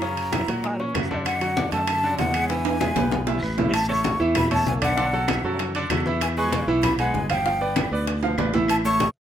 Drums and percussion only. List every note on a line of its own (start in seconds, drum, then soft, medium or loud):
0.02 high bongo medium
0.02 high conga soft
0.17 high conga soft
0.17 high timbale medium
0.32 high bongo medium
0.32 high conga loud
0.32 high timbale medium
0.32 low timbale medium
0.32 claves medium
0.48 high bongo soft
0.48 high conga soft
0.48 high timbale medium
0.64 high bongo medium
0.64 high conga soft
0.80 high bongo soft
0.80 high conga soft
0.95 high bongo soft
0.95 low bongo medium
0.95 high conga medium
0.95 high timbale medium
0.95 low timbale medium
0.95 claves medium
1.11 high bongo soft
1.11 high conga medium
1.26 high bongo medium
1.26 high conga soft
1.26 high timbale medium
1.26 claves medium
1.41 high conga soft
1.41 high timbale medium
1.57 high bongo medium
1.57 high conga loud
1.57 low timbale medium
1.72 high bongo soft
1.72 high conga soft
1.72 high timbale medium
1.87 high bongo medium
1.87 high conga soft
1.87 high timbale medium
1.87 claves medium
2.03 high bongo soft
2.03 high conga soft
2.19 high bongo soft
2.19 low bongo medium
2.19 high conga medium
2.19 high timbale medium
2.19 low timbale medium
2.34 high bongo soft
2.34 high conga soft
2.34 high timbale medium
2.34 claves medium
2.49 high bongo medium
2.49 high conga soft
2.49 high timbale medium
2.65 high conga soft
2.65 high timbale medium
2.81 high bongo medium
2.81 high conga medium
2.81 low timbale medium
2.81 claves medium
2.96 high bongo medium
2.96 high conga medium
2.96 low timbale medium
3.11 high bongo medium
3.11 high conga medium
3.11 low timbale medium
3.27 low bongo medium
3.27 low timbale loud
3.43 claves medium
3.58 low bongo medium
3.58 low conga medium
3.58 low timbale loud
3.74 high bongo medium
3.74 high conga soft
3.74 high timbale loud
3.74 claves medium
3.89 high bongo soft
3.89 high conga soft
4.04 high bongo medium
4.04 high conga medium
4.04 high timbale medium
4.35 high bongo medium
4.35 high conga soft
4.35 low conga medium
4.35 high timbale loud
4.35 claves medium
4.51 high bongo soft
4.51 high conga soft
4.51 low conga medium
4.51 high timbale medium
4.67 high bongo soft
4.67 low bongo medium
4.67 high conga medium
4.82 high bongo soft
4.82 high conga medium
4.82 high timbale loud
4.82 claves medium
4.98 high bongo medium
4.98 high conga soft
5.13 high bongo soft
5.13 high conga soft
5.28 high bongo medium
5.28 high conga loud
5.28 high timbale loud
5.28 claves medium
5.44 high conga soft
5.59 high bongo medium
5.59 high conga soft
5.59 high timbale medium
5.75 high bongo soft
5.75 high conga soft
5.75 high timbale medium
5.90 high bongo soft
5.90 low bongo medium
5.90 high conga medium
5.90 high timbale loud
5.90 claves medium
6.06 high bongo soft
6.06 high conga medium
6.21 high bongo medium
6.21 high conga soft
6.21 high timbale medium
6.21 claves medium
6.37 high bongo soft
6.37 high conga soft
6.52 high bongo medium
6.52 high conga loud
6.52 high timbale medium
6.83 high bongo medium
6.83 high conga soft
6.83 low conga medium
6.83 high timbale loud
6.83 claves medium
6.99 high bongo soft
6.99 high conga soft
6.99 high timbale medium
7.14 high bongo soft
7.14 low bongo medium
7.14 high conga medium
7.30 high bongo soft
7.30 high conga medium
7.30 high timbale medium
7.30 claves medium
7.46 high bongo medium
7.46 high conga soft
7.61 high bongo soft
7.61 high conga soft
7.76 high bongo medium
7.76 high conga loud
7.76 high timbale medium
7.76 claves medium
7.92 high conga soft
8.07 high bongo medium
8.07 high conga soft
8.07 high timbale medium
8.23 high bongo soft
8.23 high conga soft
8.23 high timbale medium
8.38 high bongo soft
8.38 low bongo medium
8.38 high conga medium
8.38 low timbale medium
8.38 claves medium
8.54 high bongo soft
8.54 high conga medium
8.54 low timbale medium
8.68 high bongo medium
8.68 high conga soft
8.68 high timbale loud
8.68 claves medium
8.84 high bongo soft
8.84 high conga soft
9.00 high bongo medium
9.00 high conga medium
9.00 high timbale medium